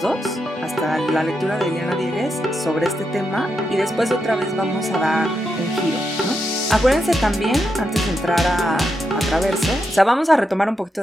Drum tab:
HH |----------------|----------------|----------------|----------------|
SD |--r----r--r----r|--r----r---r----|--r----r--r----r|--r----r---r----|
BD |----------------|----------------|----------------|----------------|

HH |x-x-x-x-x-x-x-x-|x-x-x-x-x-x-x-x-|
SD |o-r-o--ro-r-o--r|o-r-o--ro--ro---|
BD |o---o---o---o---|o---o---o---o---|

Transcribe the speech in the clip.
dos, hasta la lectura de Eliana Diegues sobre este tema, y después otra vez vamos a dar un giro, ¿no? Acuérdense también, antes de entrar a, a Traverso, o sea, vamos a retomar un poquito